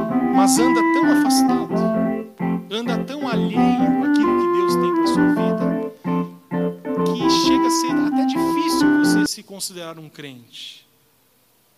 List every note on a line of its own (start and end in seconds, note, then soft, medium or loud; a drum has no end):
0.08 0.21 E3 medium
0.08 0.32 B3 medium
0.08 0.22 C4 medium
0.08 0.21 E4 medium
0.08 0.20 G4 medium
0.21 0.36 C4 soft
0.21 0.36 E4 soft
0.21 0.35 G4 medium
0.33 0.58 C4 loud
0.55 0.70 E3 medium
0.55 0.70 C4 medium
0.55 1.05 E4 loud
0.55 0.70 E4 medium
0.55 0.71 G4 medium
1.02 1.16 E3 medium
1.02 1.16 C4 medium
1.02 1.24 D4 loud
1.02 1.17 E4 medium
1.02 1.17 G4 medium
1.25 1.46 C4 medium
1.36 1.47 C4 soft
1.36 1.47 E4 medium
1.36 1.48 G4 medium
1.48 1.62 E3 medium
1.48 1.58 B3 medium
1.48 1.62 C4 medium
1.48 1.62 E4 medium
1.48 1.63 G4 medium
1.69 1.84 F3 medium
1.69 1.84 A3 medium
1.69 2.14 A3 loud
1.69 1.85 C4 medium
1.69 1.85 G4 medium
1.93 2.05 F3 medium
1.93 2.06 A3 medium
1.93 2.05 C4 medium
1.93 2.04 G4 medium
2.05 2.20 A3 soft
2.05 2.20 C4 medium
2.05 2.19 G4 medium
2.39 2.53 F3 medium
2.39 2.54 A3 medium
2.39 2.54 C4 medium
2.39 2.55 G4 medium
2.86 2.99 F3 medium
2.86 3.00 A3 medium
2.86 3.00 C4 medium
2.86 3.01 G4 medium
3.21 3.32 C4 medium
3.21 3.32 G4 medium
3.21 muted clean electric guitar stroke medium
3.32 3.45 F3 medium
3.32 3.46 A3 medium
3.32 3.46 C4 medium
3.32 muted clean electric guitar stroke medium
3.54 3.68 F3 medium
3.54 3.69 B3 medium
3.54 3.80 B3 loud
3.54 3.69 G4 medium
3.54 muted clean electric guitar stroke medium
3.78 3.89 F3 medium
3.78 3.90 B3 medium
3.78 4.05 C4 loud
3.78 3.90 D4 medium
3.78 3.88 G4 medium
3.89 4.04 B3 soft
3.89 4.03 D4 medium
3.89 4.03 G4 medium
4.03 4.23 D4 loud
4.23 4.38 B3 medium
4.23 4.39 D4 medium
4.23 4.95 F4 loud
4.28 4.39 G4 medium
4.68 4.82 F3 medium
4.68 4.83 B3 medium
4.93 5.15 E4 loud
5.04 5.14 B3 soft
5.04 5.15 D4 medium
5.04 5.15 G4 medium
5.14 5.28 F3 medium
5.14 5.29 B3 medium
5.14 5.29 D4 medium
5.14 5.35 D4 loud
5.14 5.30 G4 medium
5.36 5.50 F3 medium
5.36 5.79 A3 medium
5.36 5.51 C4 medium
5.36 5.51 D4 medium
5.36 5.51 A4 medium
5.59 5.71 F3 medium
5.59 5.72 C4 medium
5.59 5.70 D4 medium
5.59 5.69 A4 medium
5.71 5.86 C4 soft
5.71 5.85 D4 medium
5.71 5.85 A4 medium
6.04 6.19 F3 medium
6.04 6.20 C4 medium
6.04 6.21 D4 medium
6.04 6.21 A4 medium
6.51 6.65 F3 medium
6.51 6.66 C4 medium
6.51 6.66 D4 medium
6.51 6.67 A4 medium
6.85 6.96 C4 soft
6.85 6.97 D4 medium
6.85 6.97 A4 medium
6.96 7.11 F3 medium
6.96 7.11 C4 medium
6.96 7.12 D4 medium
6.96 7.12 A4 medium
7.19 7.34 E3 medium
7.19 7.34 C4 medium
7.19 7.34 E4 medium
7.19 7.35 G4 medium
7.24 7.44 E4 loud
7.42 7.54 E3 medium
7.42 7.55 C4 medium
7.42 7.54 E4 medium
7.42 7.92 E4 loud
7.42 7.52 G4 medium
7.53 7.69 E4 soft
7.53 7.68 G4 medium
7.88 8.02 E3 medium
7.88 8.03 C4 medium
7.88 8.11 D4 medium
7.88 8.03 E4 medium
7.88 8.04 G4 medium
8.11 8.36 C4 medium
8.35 8.49 E3 medium
8.35 8.49 C4 medium
8.35 8.79 E4 loud
8.35 8.49 E4 medium
8.35 8.50 G4 medium
8.70 8.80 C4 soft
8.70 8.81 G4 medium
8.80 8.95 E3 medium
8.80 8.95 C4 medium
8.80 9.26 D4 loud
8.80 8.96 E4 medium
8.80 8.96 G4 medium
9.03 9.17 F3 medium
9.03 9.17 A3 medium
9.03 9.17 C4 medium
9.03 9.18 G4 medium